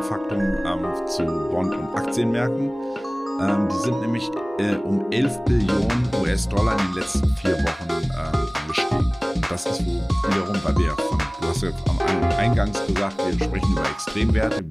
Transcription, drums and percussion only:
0.31 cross-stick soft
1.19 cross-stick soft
1.72 cross-stick soft
2.08 cross-stick soft
2.96 cross-stick soft
3.48 cross-stick medium
3.84 cross-stick soft
4.72 cross-stick medium
5.25 cross-stick medium
5.47 kick loud
5.47 tambourine medium
5.60 closed hi-hat soft
5.60 tambourine soft
5.69 cross-stick medium
5.69 open hi-hat loud
5.69 tambourine loud
5.82 closed hi-hat medium
5.90 clap loud
5.90 tambourine medium
6.05 closed hi-hat soft
6.05 tambourine soft
6.13 open hi-hat loud
6.13 tambourine loud
6.27 closed hi-hat medium
6.27 tambourine soft
6.35 tambourine medium
6.49 tambourine soft
6.57 kick loud
6.57 open hi-hat loud
6.57 tambourine medium
6.71 closed hi-hat medium
6.71 tambourine soft
6.79 clap loud
6.79 tambourine soft
6.93 closed hi-hat soft
6.93 tambourine soft
7.01 cross-stick medium
7.01 open hi-hat loud
7.01 tambourine medium
7.14 closed hi-hat medium
7.14 tambourine soft
7.23 kick loud
7.23 tambourine medium
7.36 closed hi-hat medium
7.36 tambourine soft
7.45 cross-stick medium
7.45 open hi-hat loud
7.45 tambourine loud
7.59 closed hi-hat medium
7.59 tambourine soft
7.67 clap loud
7.67 tambourine medium
7.81 closed hi-hat medium
7.81 tambourine soft
7.89 open hi-hat loud
7.89 tambourine loud
8.03 closed hi-hat medium
8.03 tambourine soft
8.12 tambourine medium
8.25 closed hi-hat soft
8.25 tambourine soft
8.33 kick loud
8.33 open hi-hat loud
8.33 tambourine loud
8.47 closed hi-hat medium
8.47 tambourine soft
8.56 clap loud
8.56 tambourine medium
8.69 closed hi-hat soft
8.69 tambourine soft
8.78 cross-stick medium
8.78 open hi-hat loud
8.78 tambourine loud
8.91 closed hi-hat medium
8.91 tambourine soft
9.00 kick loud
9.00 tambourine medium
9.13 closed hi-hat medium
9.13 tambourine soft
9.21 cross-stick medium
9.21 open hi-hat loud
9.21 tambourine medium
9.35 closed hi-hat medium
9.35 tambourine soft
9.44 clap loud
9.44 tambourine soft
9.57 closed hi-hat soft
9.57 tambourine soft
9.65 open hi-hat loud
9.65 tambourine loud
9.79 closed hi-hat medium
9.79 tambourine soft
9.88 tambourine medium
10.02 tambourine soft
10.09 kick loud
10.09 open hi-hat loud
10.09 tambourine loud
10.24 closed hi-hat medium
10.24 tambourine soft
10.31 clap loud
10.31 tambourine medium
10.46 closed hi-hat soft
10.46 tambourine soft
10.54 cross-stick medium
10.54 open hi-hat loud
10.54 tambourine loud
10.68 closed hi-hat medium
10.68 tambourine soft
10.76 kick loud
10.76 tambourine medium
10.90 closed hi-hat soft
10.90 tambourine soft
10.98 cross-stick medium
10.98 open hi-hat loud
10.98 tambourine medium
11.12 kick medium
11.12 closed hi-hat medium
11.12 tambourine soft
11.20 clap loud
11.20 tambourine medium
11.34 closed hi-hat soft
11.34 tambourine soft
11.42 open hi-hat loud
11.42 tambourine loud
11.56 closed hi-hat medium
11.56 tambourine soft
11.65 tambourine medium
11.78 closed hi-hat soft
11.78 tambourine soft
11.86 kick loud
11.86 open hi-hat loud
11.86 tambourine medium
12.00 closed hi-hat medium
12.00 tambourine soft
12.08 clap loud
12.08 tambourine soft
12.22 closed hi-hat soft
12.22 tambourine soft
12.30 cross-stick medium
12.30 open hi-hat loud
12.30 tambourine medium
12.44 closed hi-hat medium
12.44 tambourine soft
12.53 kick loud
12.53 tambourine medium
12.66 closed hi-hat medium
12.66 tambourine soft
12.74 cross-stick soft
12.74 open hi-hat loud
12.74 tambourine medium
12.88 closed hi-hat medium
12.88 tambourine soft
12.97 clap loud
12.97 tambourine medium
13.10 closed hi-hat medium
13.10 tambourine soft
13.19 open hi-hat loud
13.19 tambourine medium
13.32 closed hi-hat medium
13.32 tambourine soft
13.41 tambourine soft
13.41 high bongo medium
13.54 tambourine soft
13.63 kick loud
13.63 open hi-hat loud
13.63 tambourine loud
13.77 closed hi-hat medium
13.77 tambourine soft
13.85 clap loud
13.85 tambourine medium
13.99 closed hi-hat soft
13.99 tambourine soft
14.07 cross-stick medium
14.07 open hi-hat loud
14.07 tambourine loud
14.21 closed hi-hat medium
14.21 tambourine soft
14.29 kick loud
14.29 tambourine medium
14.43 closed hi-hat medium
14.43 tambourine soft
14.43 high bongo medium
14.51 cross-stick soft
14.51 open hi-hat loud
14.51 tambourine medium

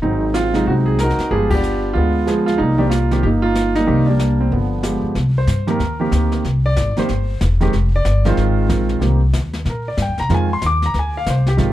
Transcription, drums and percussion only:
0.02 brush sweep soft
0.34 snare medium
0.34 hi-hat pedal medium
0.54 snare soft
0.67 brush sweep soft
0.99 snare medium
0.99 hi-hat pedal medium
1.10 snare soft
1.19 snare soft
1.20 snare soft
1.31 brush sweep soft
1.50 kick medium
1.50 crash medium
1.63 hi-hat pedal medium
1.95 brush sweep soft
2.27 snare medium
2.27 hi-hat pedal medium
2.48 snare soft
2.60 brush sweep soft
2.91 snare medium
2.91 hi-hat pedal medium
3.11 snare soft
3.24 brush sweep soft
3.55 snare medium
3.55 hi-hat pedal medium
3.75 snare soft
3.88 brush sweep soft
4.19 snare medium
4.19 hi-hat pedal medium
4.51 brush sweep soft
4.83 snare medium
4.83 hi-hat pedal medium
5.15 brush sweep soft
5.15 snare soft
5.47 snare medium
5.47 hi-hat pedal medium
5.68 snare soft
5.80 brush sweep soft
5.80 snare soft
6.12 snare medium
6.12 hi-hat pedal medium
6.32 snare soft
6.44 brush sweep soft
6.44 snare soft
6.76 snare medium
6.76 hi-hat pedal soft
6.97 snare soft
7.09 brush sweep soft
7.09 snare soft
7.41 snare medium
7.41 hi-hat pedal medium
7.61 snare soft
7.73 brush sweep soft
7.73 snare soft
8.05 snare medium
8.05 hi-hat pedal medium
8.25 snare soft
8.37 brush sweep soft
8.37 snare soft
8.70 snare medium
8.70 hi-hat pedal medium
8.89 snare soft
9.02 brush sweep soft
9.02 snare soft
9.33 snare medium
9.33 hi-hat pedal medium
9.53 snare soft
9.66 brush sweep soft
9.66 snare soft
9.97 snare medium
9.97 hi-hat pedal medium
10.18 snare soft
10.30 brush sweep soft
10.30 snare soft
10.62 snare medium
10.62 hi-hat pedal medium
10.82 snare soft
10.94 brush sweep soft
10.94 snare soft
11.26 snare medium
11.26 hi-hat pedal medium
11.46 snare soft
11.58 brush sweep medium
11.58 snare soft

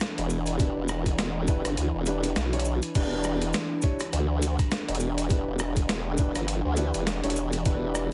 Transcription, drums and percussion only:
0.00 snare loud
0.00 closed hi-hat medium
0.00 maracas soft
0.18 closed hi-hat soft
0.30 maracas medium
0.46 closed hi-hat soft
0.46 maracas medium
0.59 kick loud
0.59 closed hi-hat medium
0.59 maracas soft
0.88 cross-stick medium
0.88 maracas medium
1.06 kick medium
1.06 closed hi-hat medium
1.06 maracas medium
1.18 snare loud
1.18 closed hi-hat medium
1.18 maracas soft
1.48 kick loud
1.48 closed hi-hat soft
1.48 maracas medium
1.65 cross-stick soft
1.65 closed hi-hat medium
1.65 maracas medium
1.77 closed hi-hat medium
1.77 maracas soft
2.06 closed hi-hat soft
2.06 maracas medium
2.23 closed hi-hat medium
2.23 maracas medium
2.36 snare loud
2.36 closed hi-hat medium
2.36 maracas soft
2.53 closed hi-hat soft
2.60 closed hi-hat medium
2.65 maracas medium
2.82 closed hi-hat medium
2.82 maracas soft
2.95 kick loud
2.95 closed hi-hat medium
2.95 crash medium
2.95 maracas soft
3.24 cross-stick medium
3.24 maracas medium
3.41 closed hi-hat medium
3.41 maracas medium
3.53 snare loud
3.53 closed hi-hat medium
3.53 maracas soft
3.82 kick loud
3.82 closed hi-hat soft
3.82 maracas loud
3.99 cross-stick soft
3.99 closed hi-hat medium
3.99 maracas medium
4.13 closed hi-hat medium
4.13 maracas soft
4.42 closed hi-hat soft
4.42 maracas loud
4.59 kick loud
4.59 cross-stick soft
4.59 closed hi-hat medium
4.59 maracas medium
4.71 snare loud
4.71 closed hi-hat medium
4.71 maracas soft
4.88 closed hi-hat medium
4.95 closed hi-hat medium
5.00 maracas loud
5.18 closed hi-hat medium
5.18 maracas medium
5.30 kick loud
5.30 closed hi-hat medium
5.30 maracas soft
5.59 cross-stick medium
5.59 maracas loud
5.76 kick medium
5.76 closed hi-hat medium
5.76 maracas medium
5.89 snare loud
5.89 closed hi-hat medium
5.89 maracas soft
6.18 kick loud
6.18 closed hi-hat soft
6.18 maracas loud
6.35 cross-stick soft
6.35 closed hi-hat medium
6.35 maracas medium
6.48 closed hi-hat medium
6.48 maracas soft
6.77 closed hi-hat soft
6.77 maracas loud
6.94 closed hi-hat medium
6.94 maracas medium
7.07 snare loud
7.07 closed hi-hat medium
7.07 maracas soft
7.24 closed hi-hat medium
7.30 closed hi-hat medium
7.36 maracas loud
7.52 closed hi-hat medium
7.52 maracas medium
7.65 kick loud
7.65 closed hi-hat medium
7.65 maracas soft
7.95 cross-stick medium
7.95 maracas loud

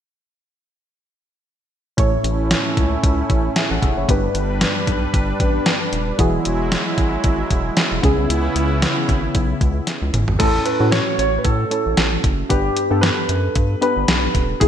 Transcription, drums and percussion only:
1.98 kick medium
1.98 closed hi-hat medium
2.24 closed hi-hat medium
2.51 snare loud
2.51 closed hi-hat medium
2.77 kick medium
2.77 closed hi-hat medium
3.04 kick medium
3.04 closed hi-hat medium
3.30 kick medium
3.30 closed hi-hat medium
3.56 snare loud
3.56 closed hi-hat medium
3.82 kick medium
3.82 closed hi-hat medium
4.09 kick medium
4.09 closed hi-hat medium
4.35 closed hi-hat medium
4.61 snare loud
4.61 closed hi-hat medium
4.87 kick medium
4.87 closed hi-hat medium
5.14 kick medium
5.14 closed hi-hat medium
5.40 kick medium
5.40 closed hi-hat medium
5.66 snare loud
5.66 closed hi-hat medium
5.93 closed hi-hat medium
6.19 kick loud
6.19 closed hi-hat medium
6.45 closed hi-hat medium
6.72 snare loud
6.72 closed hi-hat medium
6.98 kick medium
6.98 closed hi-hat medium
7.24 kick medium
7.24 closed hi-hat medium
7.51 kick medium
7.51 closed hi-hat medium
7.77 snare loud
7.77 closed hi-hat medium
8.03 kick loud
8.03 closed hi-hat medium
8.30 closed hi-hat medium
8.56 closed hi-hat medium
8.82 snare loud
8.82 closed hi-hat medium
9.09 kick medium
9.09 closed hi-hat medium
9.35 kick medium
9.35 closed hi-hat medium
9.61 kick medium
9.61 closed hi-hat medium
9.87 snare soft
9.87 closed hi-hat medium
10.14 closed hi-hat medium
10.14 mid tom medium
10.28 floor tom medium
10.40 kick loud
10.40 closed hi-hat medium
10.40 crash medium
10.66 closed hi-hat medium
10.92 snare loud
10.92 closed hi-hat medium
11.19 closed hi-hat medium
11.45 kick medium
11.45 closed hi-hat medium
11.71 closed hi-hat medium
11.97 snare loud
11.97 closed hi-hat medium
12.24 kick medium
12.24 closed hi-hat medium
12.50 kick loud
12.50 closed hi-hat medium
12.77 closed hi-hat medium
13.03 snare loud
13.03 closed hi-hat medium
13.29 closed hi-hat medium
13.55 kick medium
13.55 closed hi-hat medium
13.82 closed hi-hat medium
14.08 snare loud
14.08 closed hi-hat medium
14.35 kick medium
14.35 closed hi-hat medium
14.61 kick loud
14.61 closed hi-hat medium

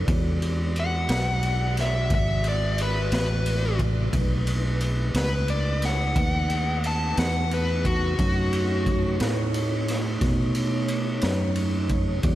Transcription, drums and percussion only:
0.08 kick loud
0.08 ride medium
0.42 ride medium
0.76 ride soft
1.09 snare medium
1.09 ride medium
1.43 ride medium
1.77 snare soft
1.77 ride medium
2.10 kick loud
2.10 ride medium
2.44 ride medium
2.78 ride medium
3.12 snare medium
3.12 ride medium
3.46 ride medium
3.79 kick medium
3.79 ride medium
4.13 kick loud
4.13 ride medium
4.47 ride medium
4.80 ride medium
5.14 snare loud
5.14 ride medium
5.48 ride medium
5.82 snare soft
5.82 ride medium
6.16 kick medium
6.16 ride medium
6.50 ride medium
6.84 ride medium
7.17 snare loud
7.17 ride medium
7.51 ride medium
7.85 kick medium
7.85 ride medium
8.19 kick loud
8.19 ride medium
8.53 ride medium
8.86 kick medium
8.86 ride medium
9.20 snare loud
9.20 ride medium
9.54 ride medium
9.88 snare soft
9.88 ride medium
10.21 kick loud
10.21 snare soft
10.21 ride medium
10.55 ride medium
10.88 ride medium
11.21 snare loud
11.21 ride medium
11.55 ride medium
11.89 kick medium
11.89 ride medium
12.23 kick loud
12.23 ride medium

